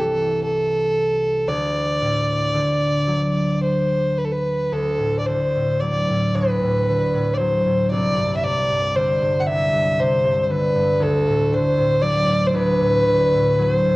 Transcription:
Already playing: C2 C3 E3 A4
0.44 A4
1.47 D2 D5
2.01 A2
2.54 D3
3.07 F#3
3.63 C5
4.18 B4
4.25 A4
4.32 B4
4.72 D2 A4
4.98 A2
5.19 D5
5.26 D3 C5
5.55 A2
5.80 F#3 D5
6.09 A2
6.34 D2 B4
6.62 A2
6.89 D3
7.14 A2
7.34 C5 D5
7.39 F#3
7.66 A2
7.91 C2 D5
8.17 G2
8.37 E5
8.44 C3 D5
8.70 G2
8.96 D3 C5
9.22 G2
9.40 F#5
9.47 C2 E5
9.73 G2
9.99 C3 C5
10.24 G2
10.43 C5
10.50 D3 B4
10.75 G2
11.00 D2 A4
11.27 A2
11.51 D3 C5
11.77 A2
12.02 F#3 D5
12.27 A2
12.47 C5
12.54 D2 B4
12.80 A2
13.05 D3
13.33 A2
13.59 F#3 C5
13.85 A2

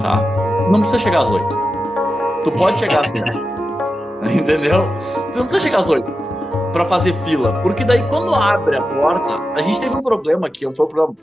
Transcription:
Already playing: C#2 G#2 C#3 G#4 A#4 C#5
0.13 C#5, tabla na, tabla ge
0.33 C#3, tabla ge
0.37 A#4
0.44 A#4
0.52 A#4
0.58 A#4, tabla tin, tabla ge
0.65 A#4
0.71 A#4
0.79 A#4, tabla na
0.85 A#4
0.90 C#2 A#4, tabla ke
1.05 A#4, tabla na, tabla ge
1.13 A#4
1.18 A#4
1.26 A#4, tabla ge
1.33 A#4
1.40 A#4
1.47 G#2 G#4, tabla te
1.62 tabla te
1.74 tabla ke
1.85 tabla te
1.96 A#4, tabla na
2.03 C#3 A#4
2.10 A#4
2.17 A#4, tabla na
2.22 A#4
2.30 A#4
2.37 A#4
2.43 A#4, tabla te
2.51 A#4, tabla te
2.58 C#3 A#4
2.65 A#4, tabla ke
2.72 A#4
2.77 tabla te
2.88 F4, tabla na
3.17 C#2
3.34 G#4, tabla te
3.45 tabla te
3.57 F4, tabla ke
3.69 G#2, tabla te
3.80 tabla na
4.26 C#3 C#5, tabla te
4.37 tabla te
4.49 tabla ke
4.60 tabla te
4.69 D#5, tabla na, tabla ge
4.85 C#3
5.04 C#5
5.15 A#4, tabla te
5.29 tabla te
5.40 C#2, tabla ke
5.51 tabla te
5.59 C#5, tabla te
5.74 tabla te
5.86 tabla ke
5.97 G#2, tabla te
6.06 G#4, tabla te
6.19 tabla te
6.31 tabla ke
6.42 tabla te
6.51 C#3 A#4, tabla tin, tabla ge
7.00 tabla tin, tabla ge
7.09 C#3
7.22 tabla na
7.43 F5, tabla na, tabla ge
7.55 D#5
7.63 C#2 C#5, tabla te
7.77 F5, tabla ge
7.89 D#5, tabla tin, tabla ge
8.00 C#5
8.12 A#4
8.22 G#2 D#5
8.34 C#5, tabla na, tabla ge
8.45 A#4
8.67 G#4
8.77 C#3 A#4, tabla te
8.90 G#4, tabla te
9.02 F4, tabla ke
9.13 D#4, tabla te
9.24 F4, tabla na
9.34 C#3 C#4
9.59 D#4
9.70 F4, tabla te
9.81 C#4, tabla te
9.89 C#2 D#4
9.94 tabla ke

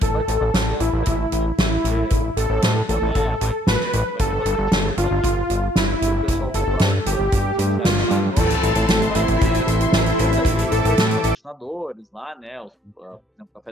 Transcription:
0.01 A1 A4, kick, closed hi-hat
0.28 A1, closed hi-hat
0.41 A1
0.54 A1, snare, closed hi-hat
0.80 A1 E4, closed hi-hat
0.93 A1
1.06 A1, kick, closed hi-hat
1.32 A1, closed hi-hat
1.58 A1 E4, snare, closed hi-hat
1.85 A1, closed hi-hat
2.10 A1, kick, closed hi-hat
2.37 A1 A4, closed hi-hat
2.50 A1
2.62 A2, snare, closed hi-hat
2.89 A1 A4, closed hi-hat
3.02 A1
3.15 A1, kick, closed hi-hat
3.41 A1, closed hi-hat
3.67 A1 B4, snare, closed hi-hat
3.80 snare
3.93 A1, closed hi-hat
4.19 G1 A4, kick, closed hi-hat
4.46 G1, closed hi-hat
4.59 G1
4.72 G1, snare, closed hi-hat
4.98 G1 F4, closed hi-hat
5.11 G1
5.24 G1, kick, closed hi-hat
5.50 G1, closed hi-hat
5.76 G1 E4, snare, closed hi-hat
6.02 G1, closed hi-hat
6.28 G1, kick, closed hi-hat
6.54 G1 A4, closed hi-hat
6.67 G1
6.79 G2, snare, closed hi-hat
7.06 G1 G4, closed hi-hat
7.19 G1
7.32 G2, kick, closed hi-hat, swell
7.59 G2, closed hi-hat
7.85 G1 F4, snare, closed hi-hat
7.98 snare
8.11 G2, closed hi-hat
8.36 A1 E3 A3 C4 E4 A4 E5 A5 C6, kick, closed hi-hat, crash, sub drop
8.50 closed hi-hat
8.63 A1, closed hi-hat
8.75 A1 E3 A3 C4 E4 A4, closed hi-hat
8.88 A1, snare, closed hi-hat
9.02 closed hi-hat
9.15 A1 E4 E5, closed hi-hat
9.28 A1, kick, closed hi-hat
9.41 A1, kick, closed hi-hat
9.54 closed hi-hat
9.67 A1, closed hi-hat
9.81 closed hi-hat
9.92 A1 E4 E5, snare, closed hi-hat
10.06 closed hi-hat
10.19 A1, closed hi-hat
10.33 closed hi-hat
10.45 A1 E3 A3 C4 E4 A4 D6, kick, closed hi-hat
10.59 closed hi-hat
10.71 A1 A4 A5, closed hi-hat
10.85 A1 E3 A3 C4 E4 A4, closed hi-hat
10.98 A2, snare, closed hi-hat
11.11 closed hi-hat
11.24 A1 A4 A5, closed hi-hat

